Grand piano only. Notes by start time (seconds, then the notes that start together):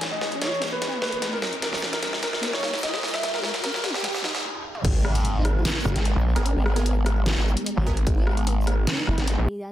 0.12 D#5
0.42 C#5
0.72 B4
1.02 B4
1.33 A#4
1.62 A#4
1.93 A#4
2.23 A#4
2.53 C#5
2.83 D#5
3.14 E5
3.34 A#4
3.64 A#4
3.94 G4
4.24 D#4